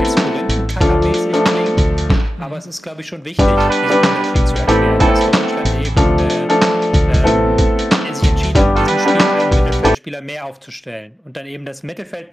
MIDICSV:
0, 0, Header, 1, 5, 480
1, 0, Start_track
1, 0, Tempo, 645161
1, 600, Time_signature, 4, 2, 24, 8
1, 7401, End_track
2, 0, Start_track
2, 0, Title_t, "Horn section"
2, 0, Program_c, 0, 61
2, 2658, Note_on_c, 0, 65, 83
2, 2658, Note_on_c, 0, 69, 107
2, 2659, Note_on_c, 0, 57, 85
2, 2735, Note_off_c, 0, 57, 0
2, 2735, Note_off_c, 0, 65, 0
2, 2735, Note_off_c, 0, 69, 0
2, 2747, Note_on_c, 0, 55, 92
2, 2748, Note_on_c, 0, 62, 98
2, 2748, Note_on_c, 0, 71, 112
2, 3204, Note_off_c, 0, 55, 0
2, 3205, Note_off_c, 0, 62, 0
2, 3205, Note_off_c, 0, 71, 0
2, 3472, Note_on_c, 0, 55, 87
2, 3472, Note_on_c, 0, 64, 93
2, 3473, Note_on_c, 0, 67, 98
2, 3667, Note_off_c, 0, 55, 0
2, 3667, Note_off_c, 0, 64, 0
2, 3668, Note_off_c, 0, 67, 0
2, 3719, Note_on_c, 0, 52, 91
2, 3719, Note_on_c, 0, 60, 89
2, 3719, Note_on_c, 0, 69, 102
2, 3912, Note_off_c, 0, 52, 0
2, 3912, Note_off_c, 0, 60, 0
2, 3912, Note_off_c, 0, 69, 0
2, 6514, Note_on_c, 0, 57, 79
2, 6514, Note_on_c, 0, 65, 87
2, 6514, Note_on_c, 0, 69, 96
2, 6584, Note_off_c, 0, 57, 0
2, 6584, Note_off_c, 0, 65, 0
2, 6584, Note_off_c, 0, 69, 0
2, 6606, Note_on_c, 0, 55, 97
2, 6606, Note_on_c, 0, 62, 98
2, 6606, Note_on_c, 0, 71, 101
2, 7054, Note_off_c, 0, 71, 0
2, 7055, Note_off_c, 0, 55, 0
2, 7055, Note_off_c, 0, 62, 0
2, 7316, Note_on_c, 0, 55, 99
2, 7316, Note_on_c, 0, 64, 84
2, 7316, Note_on_c, 0, 67, 105
2, 7401, Note_off_c, 0, 55, 0
2, 7401, Note_off_c, 0, 64, 0
2, 7401, Note_off_c, 0, 67, 0
2, 7401, End_track
3, 0, Start_track
3, 0, Title_t, "Upright piano"
3, 0, Program_c, 1, 0
3, 0, Note_on_c, 1, 57, 85
3, 0, Note_on_c, 1, 59, 85
3, 0, Note_on_c, 1, 60, 81
3, 0, Note_on_c, 1, 64, 81
3, 0, Note_on_c, 1, 69, 97
3, 449, Note_off_c, 1, 57, 0
3, 450, Note_off_c, 1, 59, 0
3, 451, Note_off_c, 1, 60, 0
3, 452, Note_off_c, 1, 64, 0
3, 453, Note_off_c, 1, 69, 0
3, 598, Note_on_c, 1, 53, 93
3, 601, Note_on_c, 1, 57, 79
3, 602, Note_on_c, 1, 62, 82
3, 605, Note_on_c, 1, 65, 90
3, 607, Note_on_c, 1, 69, 98
3, 953, Note_off_c, 1, 53, 0
3, 955, Note_off_c, 1, 57, 0
3, 956, Note_off_c, 1, 62, 0
3, 957, Note_off_c, 1, 65, 0
3, 958, Note_off_c, 1, 69, 0
3, 987, Note_on_c, 1, 53, 88
3, 989, Note_on_c, 1, 57, 85
3, 992, Note_on_c, 1, 62, 79
3, 994, Note_on_c, 1, 65, 77
3, 996, Note_on_c, 1, 69, 99
3, 1559, Note_off_c, 1, 53, 0
3, 1560, Note_off_c, 1, 57, 0
3, 1561, Note_off_c, 1, 62, 0
3, 1562, Note_off_c, 1, 65, 0
3, 1563, Note_off_c, 1, 69, 0
3, 2523, Note_on_c, 1, 55, 95
3, 2524, Note_on_c, 1, 59, 89
3, 2527, Note_on_c, 1, 62, 88
3, 2529, Note_on_c, 1, 67, 83
3, 2531, Note_on_c, 1, 71, 97
3, 2876, Note_off_c, 1, 55, 0
3, 2877, Note_off_c, 1, 59, 0
3, 2878, Note_off_c, 1, 62, 0
3, 2879, Note_off_c, 1, 67, 0
3, 2880, Note_off_c, 1, 71, 0
3, 2897, Note_on_c, 1, 55, 94
3, 2899, Note_on_c, 1, 59, 81
3, 2901, Note_on_c, 1, 62, 89
3, 2903, Note_on_c, 1, 67, 81
3, 2906, Note_on_c, 1, 71, 98
3, 3467, Note_off_c, 1, 59, 0
3, 3473, Note_off_c, 1, 55, 0
3, 3476, Note_off_c, 1, 62, 0
3, 3476, Note_off_c, 1, 67, 0
3, 3476, Note_on_c, 1, 57, 92
3, 3478, Note_off_c, 1, 71, 0
3, 3478, Note_on_c, 1, 59, 81
3, 3481, Note_on_c, 1, 60, 86
3, 3483, Note_on_c, 1, 64, 88
3, 3485, Note_on_c, 1, 69, 96
3, 3704, Note_off_c, 1, 57, 0
3, 3705, Note_off_c, 1, 59, 0
3, 3706, Note_off_c, 1, 60, 0
3, 3707, Note_off_c, 1, 64, 0
3, 3708, Note_off_c, 1, 69, 0
3, 3719, Note_on_c, 1, 57, 89
3, 3721, Note_on_c, 1, 59, 88
3, 3724, Note_on_c, 1, 60, 84
3, 3725, Note_on_c, 1, 64, 81
3, 3728, Note_on_c, 1, 69, 100
3, 4290, Note_off_c, 1, 57, 0
3, 4291, Note_off_c, 1, 59, 0
3, 4292, Note_off_c, 1, 60, 0
3, 4293, Note_off_c, 1, 64, 0
3, 4294, Note_off_c, 1, 69, 0
3, 4438, Note_on_c, 1, 53, 93
3, 4440, Note_on_c, 1, 57, 79
3, 4443, Note_on_c, 1, 62, 85
3, 4445, Note_on_c, 1, 65, 88
3, 4447, Note_on_c, 1, 69, 98
3, 4793, Note_off_c, 1, 53, 0
3, 4794, Note_off_c, 1, 57, 0
3, 4796, Note_off_c, 1, 62, 0
3, 4797, Note_off_c, 1, 65, 0
3, 4798, Note_off_c, 1, 69, 0
3, 4827, Note_on_c, 1, 53, 92
3, 4829, Note_on_c, 1, 57, 83
3, 4831, Note_on_c, 1, 62, 81
3, 4833, Note_on_c, 1, 65, 84
3, 4836, Note_on_c, 1, 69, 109
3, 5372, Note_off_c, 1, 57, 0
3, 5380, Note_off_c, 1, 69, 0
3, 5383, Note_on_c, 1, 57, 93
3, 5385, Note_on_c, 1, 59, 83
3, 5387, Note_on_c, 1, 60, 86
3, 5389, Note_on_c, 1, 64, 80
3, 5392, Note_on_c, 1, 69, 102
3, 5398, Note_off_c, 1, 53, 0
3, 5401, Note_off_c, 1, 62, 0
3, 5402, Note_off_c, 1, 65, 0
3, 6294, Note_off_c, 1, 57, 0
3, 6295, Note_off_c, 1, 59, 0
3, 6296, Note_off_c, 1, 60, 0
3, 6297, Note_off_c, 1, 64, 0
3, 6298, Note_off_c, 1, 69, 0
3, 6361, Note_on_c, 1, 55, 98
3, 6363, Note_on_c, 1, 59, 89
3, 6366, Note_on_c, 1, 62, 92
3, 6368, Note_on_c, 1, 67, 86
3, 6370, Note_on_c, 1, 71, 101
3, 6715, Note_off_c, 1, 55, 0
3, 6716, Note_off_c, 1, 59, 0
3, 6717, Note_off_c, 1, 62, 0
3, 6718, Note_off_c, 1, 67, 0
3, 6719, Note_off_c, 1, 71, 0
3, 6736, Note_on_c, 1, 55, 96
3, 6738, Note_on_c, 1, 59, 84
3, 6739, Note_on_c, 1, 62, 93
3, 6742, Note_on_c, 1, 67, 85
3, 6744, Note_on_c, 1, 71, 96
3, 7308, Note_off_c, 1, 59, 0
3, 7313, Note_off_c, 1, 55, 0
3, 7315, Note_off_c, 1, 62, 0
3, 7316, Note_off_c, 1, 67, 0
3, 7317, Note_off_c, 1, 71, 0
3, 7317, Note_on_c, 1, 57, 90
3, 7319, Note_on_c, 1, 59, 81
3, 7321, Note_on_c, 1, 60, 87
3, 7323, Note_on_c, 1, 64, 83
3, 7325, Note_on_c, 1, 69, 97
3, 7401, Note_off_c, 1, 57, 0
3, 7401, Note_off_c, 1, 59, 0
3, 7401, Note_off_c, 1, 60, 0
3, 7401, Note_off_c, 1, 64, 0
3, 7401, Note_off_c, 1, 69, 0
3, 7401, End_track
4, 0, Start_track
4, 0, Title_t, "Fingered electric bass"
4, 0, Program_c, 2, 33
4, 363, Note_on_c, 2, 33, 83
4, 578, Note_off_c, 2, 33, 0
4, 601, Note_on_c, 2, 38, 109
4, 817, Note_off_c, 2, 38, 0
4, 1321, Note_on_c, 2, 38, 94
4, 1537, Note_off_c, 2, 38, 0
4, 2521, Note_on_c, 2, 31, 105
4, 2736, Note_off_c, 2, 31, 0
4, 3240, Note_on_c, 2, 35, 94
4, 3456, Note_off_c, 2, 35, 0
4, 3482, Note_on_c, 2, 33, 98
4, 3697, Note_off_c, 2, 33, 0
4, 4202, Note_on_c, 2, 33, 84
4, 4418, Note_off_c, 2, 33, 0
4, 4440, Note_on_c, 2, 38, 110
4, 4656, Note_off_c, 2, 38, 0
4, 5161, Note_on_c, 2, 38, 97
4, 5376, Note_off_c, 2, 38, 0
4, 5403, Note_on_c, 2, 33, 104
4, 5618, Note_off_c, 2, 33, 0
4, 6121, Note_on_c, 2, 38, 92
4, 6337, Note_off_c, 2, 38, 0
4, 6361, Note_on_c, 2, 31, 108
4, 6577, Note_off_c, 2, 31, 0
4, 7081, Note_on_c, 2, 35, 98
4, 7297, Note_off_c, 2, 35, 0
4, 7323, Note_on_c, 2, 33, 104
4, 7401, Note_off_c, 2, 33, 0
4, 7401, End_track
5, 0, Start_track
5, 0, Title_t, "Drums"
5, 35, Note_on_c, 9, 42, 57
5, 110, Note_off_c, 9, 42, 0
5, 125, Note_on_c, 9, 42, 99
5, 130, Note_on_c, 9, 38, 124
5, 133, Note_on_c, 9, 39, 97
5, 199, Note_off_c, 9, 42, 0
5, 204, Note_off_c, 9, 38, 0
5, 207, Note_off_c, 9, 39, 0
5, 369, Note_on_c, 9, 42, 81
5, 443, Note_off_c, 9, 42, 0
5, 513, Note_on_c, 9, 42, 54
5, 588, Note_off_c, 9, 42, 0
5, 600, Note_on_c, 9, 36, 119
5, 604, Note_on_c, 9, 42, 102
5, 674, Note_off_c, 9, 36, 0
5, 678, Note_off_c, 9, 42, 0
5, 761, Note_on_c, 9, 42, 35
5, 835, Note_off_c, 9, 42, 0
5, 847, Note_on_c, 9, 42, 91
5, 921, Note_off_c, 9, 42, 0
5, 994, Note_on_c, 9, 42, 54
5, 1069, Note_off_c, 9, 42, 0
5, 1084, Note_on_c, 9, 38, 116
5, 1086, Note_on_c, 9, 42, 106
5, 1088, Note_on_c, 9, 39, 93
5, 1159, Note_off_c, 9, 38, 0
5, 1161, Note_off_c, 9, 42, 0
5, 1162, Note_off_c, 9, 39, 0
5, 1235, Note_on_c, 9, 42, 38
5, 1309, Note_off_c, 9, 42, 0
5, 1319, Note_on_c, 9, 36, 92
5, 1324, Note_on_c, 9, 42, 68
5, 1394, Note_off_c, 9, 36, 0
5, 1398, Note_off_c, 9, 42, 0
5, 1473, Note_on_c, 9, 42, 54
5, 1547, Note_off_c, 9, 42, 0
5, 1560, Note_on_c, 9, 36, 110
5, 1565, Note_on_c, 9, 38, 91
5, 1634, Note_off_c, 9, 36, 0
5, 1639, Note_off_c, 9, 38, 0
5, 2519, Note_on_c, 9, 36, 120
5, 2524, Note_on_c, 9, 42, 105
5, 2594, Note_off_c, 9, 36, 0
5, 2598, Note_off_c, 9, 42, 0
5, 2681, Note_on_c, 9, 42, 37
5, 2755, Note_off_c, 9, 42, 0
5, 2767, Note_on_c, 9, 42, 93
5, 2841, Note_off_c, 9, 42, 0
5, 2914, Note_on_c, 9, 42, 55
5, 2989, Note_off_c, 9, 42, 0
5, 3003, Note_on_c, 9, 38, 120
5, 3005, Note_on_c, 9, 42, 110
5, 3007, Note_on_c, 9, 39, 97
5, 3078, Note_off_c, 9, 38, 0
5, 3080, Note_off_c, 9, 42, 0
5, 3081, Note_off_c, 9, 39, 0
5, 3153, Note_on_c, 9, 42, 38
5, 3228, Note_off_c, 9, 42, 0
5, 3239, Note_on_c, 9, 36, 93
5, 3243, Note_on_c, 9, 42, 68
5, 3313, Note_off_c, 9, 36, 0
5, 3317, Note_off_c, 9, 42, 0
5, 3393, Note_on_c, 9, 42, 54
5, 3467, Note_off_c, 9, 42, 0
5, 3487, Note_on_c, 9, 42, 91
5, 3561, Note_off_c, 9, 42, 0
5, 3721, Note_on_c, 9, 42, 70
5, 3724, Note_on_c, 9, 36, 93
5, 3796, Note_off_c, 9, 42, 0
5, 3798, Note_off_c, 9, 36, 0
5, 3875, Note_on_c, 9, 42, 58
5, 3950, Note_off_c, 9, 42, 0
5, 3964, Note_on_c, 9, 42, 97
5, 3969, Note_on_c, 9, 38, 124
5, 3972, Note_on_c, 9, 39, 97
5, 4039, Note_off_c, 9, 42, 0
5, 4043, Note_off_c, 9, 38, 0
5, 4047, Note_off_c, 9, 39, 0
5, 4207, Note_on_c, 9, 42, 78
5, 4282, Note_off_c, 9, 42, 0
5, 4353, Note_on_c, 9, 42, 55
5, 4427, Note_off_c, 9, 42, 0
5, 4439, Note_on_c, 9, 36, 118
5, 4444, Note_on_c, 9, 42, 103
5, 4513, Note_off_c, 9, 36, 0
5, 4518, Note_off_c, 9, 42, 0
5, 4600, Note_on_c, 9, 42, 37
5, 4674, Note_off_c, 9, 42, 0
5, 4686, Note_on_c, 9, 42, 94
5, 4760, Note_off_c, 9, 42, 0
5, 4834, Note_on_c, 9, 42, 57
5, 4908, Note_off_c, 9, 42, 0
5, 4923, Note_on_c, 9, 38, 121
5, 4925, Note_on_c, 9, 42, 109
5, 4927, Note_on_c, 9, 39, 96
5, 4998, Note_off_c, 9, 38, 0
5, 5000, Note_off_c, 9, 42, 0
5, 5001, Note_off_c, 9, 39, 0
5, 5074, Note_on_c, 9, 42, 36
5, 5149, Note_off_c, 9, 42, 0
5, 5159, Note_on_c, 9, 36, 93
5, 5164, Note_on_c, 9, 42, 69
5, 5234, Note_off_c, 9, 36, 0
5, 5238, Note_off_c, 9, 42, 0
5, 5309, Note_on_c, 9, 36, 90
5, 5313, Note_on_c, 9, 42, 56
5, 5383, Note_off_c, 9, 36, 0
5, 5388, Note_off_c, 9, 42, 0
5, 5408, Note_on_c, 9, 42, 91
5, 5482, Note_off_c, 9, 42, 0
5, 5642, Note_on_c, 9, 42, 72
5, 5645, Note_on_c, 9, 36, 92
5, 5717, Note_off_c, 9, 42, 0
5, 5719, Note_off_c, 9, 36, 0
5, 5795, Note_on_c, 9, 42, 58
5, 5870, Note_off_c, 9, 42, 0
5, 5885, Note_on_c, 9, 42, 103
5, 5890, Note_on_c, 9, 38, 120
5, 5893, Note_on_c, 9, 39, 100
5, 5960, Note_off_c, 9, 42, 0
5, 5965, Note_off_c, 9, 38, 0
5, 5968, Note_off_c, 9, 39, 0
5, 6119, Note_on_c, 9, 36, 100
5, 6129, Note_on_c, 9, 42, 84
5, 6194, Note_off_c, 9, 36, 0
5, 6203, Note_off_c, 9, 42, 0
5, 6273, Note_on_c, 9, 42, 54
5, 6347, Note_off_c, 9, 42, 0
5, 6360, Note_on_c, 9, 36, 124
5, 6364, Note_on_c, 9, 42, 107
5, 6434, Note_off_c, 9, 36, 0
5, 6438, Note_off_c, 9, 42, 0
5, 6520, Note_on_c, 9, 42, 36
5, 6595, Note_off_c, 9, 42, 0
5, 6606, Note_on_c, 9, 42, 96
5, 6681, Note_off_c, 9, 42, 0
5, 6754, Note_on_c, 9, 42, 58
5, 6828, Note_off_c, 9, 42, 0
5, 6844, Note_on_c, 9, 38, 122
5, 6846, Note_on_c, 9, 42, 108
5, 6847, Note_on_c, 9, 39, 95
5, 6918, Note_off_c, 9, 38, 0
5, 6920, Note_off_c, 9, 42, 0
5, 6921, Note_off_c, 9, 39, 0
5, 6994, Note_on_c, 9, 42, 38
5, 7068, Note_off_c, 9, 42, 0
5, 7080, Note_on_c, 9, 36, 93
5, 7084, Note_on_c, 9, 42, 71
5, 7154, Note_off_c, 9, 36, 0
5, 7158, Note_off_c, 9, 42, 0
5, 7234, Note_on_c, 9, 42, 55
5, 7308, Note_off_c, 9, 42, 0
5, 7328, Note_on_c, 9, 42, 92
5, 7401, Note_off_c, 9, 42, 0
5, 7401, End_track
0, 0, End_of_file